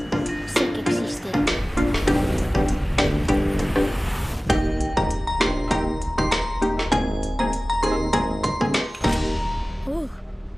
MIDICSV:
0, 0, Header, 1, 5, 480
1, 0, Start_track
1, 0, Key_signature, -3, "major"
1, 0, Tempo, 606061
1, 1643, Time_signature, 4, 2, 24, 8
1, 7819, End_track
2, 0, Start_track
2, 0, Title_t, "Synth bell"
2, 0, Program_c, 0, 98
2, 3563, Note_on_c, 0, 79, 90
2, 3651, Note_off_c, 0, 79, 0
2, 3936, Note_on_c, 0, 82, 79
2, 4006, Note_off_c, 0, 82, 0
2, 4177, Note_on_c, 0, 82, 78
2, 4246, Note_off_c, 0, 82, 0
2, 4284, Note_on_c, 0, 84, 78
2, 4372, Note_off_c, 0, 84, 0
2, 4524, Note_on_c, 0, 82, 83
2, 4612, Note_off_c, 0, 82, 0
2, 4896, Note_on_c, 0, 84, 77
2, 4966, Note_off_c, 0, 84, 0
2, 5000, Note_on_c, 0, 82, 80
2, 5354, Note_off_c, 0, 82, 0
2, 5478, Note_on_c, 0, 80, 95
2, 5568, Note_off_c, 0, 80, 0
2, 5853, Note_on_c, 0, 82, 81
2, 5924, Note_off_c, 0, 82, 0
2, 6095, Note_on_c, 0, 82, 90
2, 6165, Note_off_c, 0, 82, 0
2, 6199, Note_on_c, 0, 84, 83
2, 6288, Note_off_c, 0, 84, 0
2, 6439, Note_on_c, 0, 82, 95
2, 6529, Note_off_c, 0, 82, 0
2, 6680, Note_on_c, 0, 84, 81
2, 6769, Note_off_c, 0, 84, 0
2, 7159, Note_on_c, 0, 82, 86
2, 7384, Note_off_c, 0, 82, 0
2, 7819, End_track
3, 0, Start_track
3, 0, Title_t, "Synth stab"
3, 0, Program_c, 1, 62
3, 96, Note_on_c, 1, 58, 76
3, 97, Note_on_c, 1, 62, 65
3, 101, Note_on_c, 1, 65, 82
3, 417, Note_off_c, 1, 58, 0
3, 418, Note_off_c, 1, 62, 0
3, 419, Note_off_c, 1, 65, 0
3, 442, Note_on_c, 1, 58, 76
3, 444, Note_on_c, 1, 62, 70
3, 447, Note_on_c, 1, 65, 87
3, 666, Note_off_c, 1, 58, 0
3, 667, Note_off_c, 1, 62, 0
3, 668, Note_off_c, 1, 65, 0
3, 680, Note_on_c, 1, 58, 97
3, 682, Note_on_c, 1, 62, 85
3, 684, Note_on_c, 1, 65, 106
3, 850, Note_off_c, 1, 58, 0
3, 851, Note_off_c, 1, 62, 0
3, 852, Note_off_c, 1, 65, 0
3, 1056, Note_on_c, 1, 58, 73
3, 1058, Note_on_c, 1, 62, 70
3, 1060, Note_on_c, 1, 65, 84
3, 1206, Note_off_c, 1, 58, 0
3, 1207, Note_off_c, 1, 62, 0
3, 1208, Note_off_c, 1, 65, 0
3, 1400, Note_on_c, 1, 58, 73
3, 1401, Note_on_c, 1, 62, 69
3, 1404, Note_on_c, 1, 65, 84
3, 1570, Note_off_c, 1, 58, 0
3, 1570, Note_off_c, 1, 62, 0
3, 1572, Note_off_c, 1, 65, 0
3, 1640, Note_on_c, 1, 59, 95
3, 1642, Note_on_c, 1, 62, 91
3, 1645, Note_on_c, 1, 67, 109
3, 1984, Note_off_c, 1, 59, 0
3, 1985, Note_off_c, 1, 62, 0
3, 1986, Note_off_c, 1, 67, 0
3, 2014, Note_on_c, 1, 59, 75
3, 2017, Note_on_c, 1, 62, 72
3, 2019, Note_on_c, 1, 67, 79
3, 2165, Note_off_c, 1, 59, 0
3, 2166, Note_off_c, 1, 62, 0
3, 2167, Note_off_c, 1, 67, 0
3, 2359, Note_on_c, 1, 59, 73
3, 2361, Note_on_c, 1, 62, 70
3, 2364, Note_on_c, 1, 67, 80
3, 2529, Note_off_c, 1, 59, 0
3, 2531, Note_off_c, 1, 62, 0
3, 2532, Note_off_c, 1, 67, 0
3, 2600, Note_on_c, 1, 59, 88
3, 2603, Note_on_c, 1, 62, 81
3, 2605, Note_on_c, 1, 67, 102
3, 2944, Note_off_c, 1, 59, 0
3, 2945, Note_off_c, 1, 62, 0
3, 2946, Note_off_c, 1, 67, 0
3, 2975, Note_on_c, 1, 59, 78
3, 2978, Note_on_c, 1, 62, 70
3, 2980, Note_on_c, 1, 67, 86
3, 3082, Note_off_c, 1, 59, 0
3, 3083, Note_off_c, 1, 62, 0
3, 3084, Note_off_c, 1, 67, 0
3, 3559, Note_on_c, 1, 58, 94
3, 3561, Note_on_c, 1, 63, 88
3, 3564, Note_on_c, 1, 67, 107
3, 3903, Note_off_c, 1, 58, 0
3, 3904, Note_off_c, 1, 63, 0
3, 3906, Note_off_c, 1, 67, 0
3, 3934, Note_on_c, 1, 58, 78
3, 3936, Note_on_c, 1, 63, 69
3, 3939, Note_on_c, 1, 67, 81
3, 4256, Note_off_c, 1, 58, 0
3, 4257, Note_off_c, 1, 63, 0
3, 4258, Note_off_c, 1, 67, 0
3, 4278, Note_on_c, 1, 58, 75
3, 4281, Note_on_c, 1, 63, 69
3, 4282, Note_on_c, 1, 67, 88
3, 4504, Note_off_c, 1, 58, 0
3, 4505, Note_off_c, 1, 63, 0
3, 4506, Note_off_c, 1, 67, 0
3, 4517, Note_on_c, 1, 58, 94
3, 4519, Note_on_c, 1, 63, 84
3, 4522, Note_on_c, 1, 67, 107
3, 4689, Note_off_c, 1, 58, 0
3, 4690, Note_off_c, 1, 63, 0
3, 4691, Note_off_c, 1, 67, 0
3, 4893, Note_on_c, 1, 58, 77
3, 4893, Note_on_c, 1, 63, 71
3, 4896, Note_on_c, 1, 67, 86
3, 5044, Note_off_c, 1, 58, 0
3, 5044, Note_off_c, 1, 63, 0
3, 5046, Note_off_c, 1, 67, 0
3, 5238, Note_on_c, 1, 58, 77
3, 5241, Note_on_c, 1, 63, 69
3, 5244, Note_on_c, 1, 67, 84
3, 5409, Note_off_c, 1, 58, 0
3, 5410, Note_off_c, 1, 63, 0
3, 5412, Note_off_c, 1, 67, 0
3, 5477, Note_on_c, 1, 58, 98
3, 5481, Note_on_c, 1, 60, 89
3, 5483, Note_on_c, 1, 68, 109
3, 5822, Note_off_c, 1, 58, 0
3, 5824, Note_off_c, 1, 60, 0
3, 5825, Note_off_c, 1, 68, 0
3, 5855, Note_on_c, 1, 58, 73
3, 5857, Note_on_c, 1, 60, 73
3, 5860, Note_on_c, 1, 68, 82
3, 6005, Note_off_c, 1, 58, 0
3, 6006, Note_off_c, 1, 60, 0
3, 6008, Note_off_c, 1, 68, 0
3, 6200, Note_on_c, 1, 58, 74
3, 6202, Note_on_c, 1, 60, 69
3, 6204, Note_on_c, 1, 68, 86
3, 6370, Note_off_c, 1, 58, 0
3, 6371, Note_off_c, 1, 60, 0
3, 6372, Note_off_c, 1, 68, 0
3, 6441, Note_on_c, 1, 58, 99
3, 6443, Note_on_c, 1, 60, 88
3, 6446, Note_on_c, 1, 68, 107
3, 6784, Note_off_c, 1, 58, 0
3, 6785, Note_off_c, 1, 60, 0
3, 6787, Note_off_c, 1, 68, 0
3, 6815, Note_on_c, 1, 58, 76
3, 6817, Note_on_c, 1, 60, 72
3, 6821, Note_on_c, 1, 68, 88
3, 6965, Note_off_c, 1, 58, 0
3, 6966, Note_off_c, 1, 60, 0
3, 6968, Note_off_c, 1, 68, 0
3, 7159, Note_on_c, 1, 58, 89
3, 7162, Note_on_c, 1, 63, 78
3, 7168, Note_on_c, 1, 67, 92
3, 7345, Note_off_c, 1, 58, 0
3, 7347, Note_off_c, 1, 63, 0
3, 7350, Note_off_c, 1, 67, 0
3, 7819, End_track
4, 0, Start_track
4, 0, Title_t, "Tuba"
4, 0, Program_c, 2, 58
4, 97, Note_on_c, 2, 29, 83
4, 180, Note_off_c, 2, 29, 0
4, 443, Note_on_c, 2, 41, 79
4, 631, Note_off_c, 2, 41, 0
4, 684, Note_on_c, 2, 34, 91
4, 872, Note_off_c, 2, 34, 0
4, 1643, Note_on_c, 2, 35, 106
4, 1936, Note_off_c, 2, 35, 0
4, 2018, Note_on_c, 2, 35, 83
4, 2101, Note_off_c, 2, 35, 0
4, 2363, Note_on_c, 2, 38, 92
4, 2551, Note_off_c, 2, 38, 0
4, 2602, Note_on_c, 2, 31, 97
4, 2896, Note_off_c, 2, 31, 0
4, 2975, Note_on_c, 2, 29, 93
4, 3059, Note_off_c, 2, 29, 0
4, 3563, Note_on_c, 2, 39, 109
4, 3856, Note_off_c, 2, 39, 0
4, 3937, Note_on_c, 2, 32, 96
4, 4020, Note_off_c, 2, 32, 0
4, 4281, Note_on_c, 2, 34, 92
4, 4470, Note_off_c, 2, 34, 0
4, 4523, Note_on_c, 2, 39, 110
4, 4711, Note_off_c, 2, 39, 0
4, 5483, Note_on_c, 2, 32, 114
4, 5776, Note_off_c, 2, 32, 0
4, 5857, Note_on_c, 2, 32, 91
4, 5940, Note_off_c, 2, 32, 0
4, 6203, Note_on_c, 2, 39, 96
4, 6391, Note_off_c, 2, 39, 0
4, 6442, Note_on_c, 2, 32, 100
4, 6736, Note_off_c, 2, 32, 0
4, 6818, Note_on_c, 2, 31, 86
4, 6901, Note_off_c, 2, 31, 0
4, 7163, Note_on_c, 2, 39, 105
4, 7386, Note_off_c, 2, 39, 0
4, 7819, End_track
5, 0, Start_track
5, 0, Title_t, "Drums"
5, 98, Note_on_c, 9, 36, 100
5, 177, Note_off_c, 9, 36, 0
5, 205, Note_on_c, 9, 42, 70
5, 284, Note_off_c, 9, 42, 0
5, 443, Note_on_c, 9, 42, 54
5, 444, Note_on_c, 9, 38, 118
5, 523, Note_off_c, 9, 38, 0
5, 523, Note_off_c, 9, 42, 0
5, 683, Note_on_c, 9, 36, 95
5, 683, Note_on_c, 9, 42, 75
5, 763, Note_off_c, 9, 36, 0
5, 763, Note_off_c, 9, 42, 0
5, 924, Note_on_c, 9, 42, 56
5, 1003, Note_off_c, 9, 42, 0
5, 1060, Note_on_c, 9, 36, 88
5, 1139, Note_off_c, 9, 36, 0
5, 1164, Note_on_c, 9, 42, 74
5, 1167, Note_on_c, 9, 38, 114
5, 1243, Note_off_c, 9, 42, 0
5, 1247, Note_off_c, 9, 38, 0
5, 1404, Note_on_c, 9, 42, 51
5, 1484, Note_off_c, 9, 42, 0
5, 1539, Note_on_c, 9, 38, 68
5, 1618, Note_off_c, 9, 38, 0
5, 1644, Note_on_c, 9, 36, 120
5, 1645, Note_on_c, 9, 42, 76
5, 1723, Note_off_c, 9, 36, 0
5, 1724, Note_off_c, 9, 42, 0
5, 1886, Note_on_c, 9, 42, 63
5, 1965, Note_off_c, 9, 42, 0
5, 2018, Note_on_c, 9, 36, 98
5, 2098, Note_off_c, 9, 36, 0
5, 2126, Note_on_c, 9, 42, 72
5, 2205, Note_off_c, 9, 42, 0
5, 2363, Note_on_c, 9, 38, 117
5, 2363, Note_on_c, 9, 42, 52
5, 2442, Note_off_c, 9, 42, 0
5, 2443, Note_off_c, 9, 38, 0
5, 2601, Note_on_c, 9, 42, 73
5, 2603, Note_on_c, 9, 36, 97
5, 2680, Note_off_c, 9, 42, 0
5, 2682, Note_off_c, 9, 36, 0
5, 2844, Note_on_c, 9, 42, 54
5, 2845, Note_on_c, 9, 36, 83
5, 2923, Note_off_c, 9, 42, 0
5, 2925, Note_off_c, 9, 36, 0
5, 2975, Note_on_c, 9, 37, 87
5, 3055, Note_off_c, 9, 37, 0
5, 3562, Note_on_c, 9, 36, 117
5, 3563, Note_on_c, 9, 42, 80
5, 3641, Note_off_c, 9, 36, 0
5, 3643, Note_off_c, 9, 42, 0
5, 3806, Note_on_c, 9, 42, 60
5, 3885, Note_off_c, 9, 42, 0
5, 3937, Note_on_c, 9, 36, 104
5, 4016, Note_off_c, 9, 36, 0
5, 4043, Note_on_c, 9, 42, 72
5, 4122, Note_off_c, 9, 42, 0
5, 4283, Note_on_c, 9, 38, 121
5, 4283, Note_on_c, 9, 42, 54
5, 4362, Note_off_c, 9, 38, 0
5, 4362, Note_off_c, 9, 42, 0
5, 4521, Note_on_c, 9, 42, 79
5, 4522, Note_on_c, 9, 36, 92
5, 4600, Note_off_c, 9, 42, 0
5, 4601, Note_off_c, 9, 36, 0
5, 4765, Note_on_c, 9, 42, 55
5, 4844, Note_off_c, 9, 42, 0
5, 4899, Note_on_c, 9, 36, 85
5, 4978, Note_off_c, 9, 36, 0
5, 5004, Note_on_c, 9, 42, 74
5, 5007, Note_on_c, 9, 38, 119
5, 5083, Note_off_c, 9, 42, 0
5, 5086, Note_off_c, 9, 38, 0
5, 5245, Note_on_c, 9, 42, 50
5, 5325, Note_off_c, 9, 42, 0
5, 5379, Note_on_c, 9, 38, 72
5, 5459, Note_off_c, 9, 38, 0
5, 5483, Note_on_c, 9, 36, 123
5, 5485, Note_on_c, 9, 42, 79
5, 5562, Note_off_c, 9, 36, 0
5, 5564, Note_off_c, 9, 42, 0
5, 5727, Note_on_c, 9, 42, 61
5, 5806, Note_off_c, 9, 42, 0
5, 5965, Note_on_c, 9, 42, 68
5, 6044, Note_off_c, 9, 42, 0
5, 6204, Note_on_c, 9, 42, 54
5, 6284, Note_off_c, 9, 42, 0
5, 6442, Note_on_c, 9, 36, 95
5, 6442, Note_on_c, 9, 42, 77
5, 6521, Note_off_c, 9, 36, 0
5, 6521, Note_off_c, 9, 42, 0
5, 6684, Note_on_c, 9, 42, 57
5, 6685, Note_on_c, 9, 36, 84
5, 6763, Note_off_c, 9, 42, 0
5, 6764, Note_off_c, 9, 36, 0
5, 6819, Note_on_c, 9, 36, 91
5, 6898, Note_off_c, 9, 36, 0
5, 6922, Note_on_c, 9, 42, 75
5, 6925, Note_on_c, 9, 38, 119
5, 7001, Note_off_c, 9, 42, 0
5, 7004, Note_off_c, 9, 38, 0
5, 7162, Note_on_c, 9, 36, 108
5, 7163, Note_on_c, 9, 49, 92
5, 7242, Note_off_c, 9, 36, 0
5, 7242, Note_off_c, 9, 49, 0
5, 7819, End_track
0, 0, End_of_file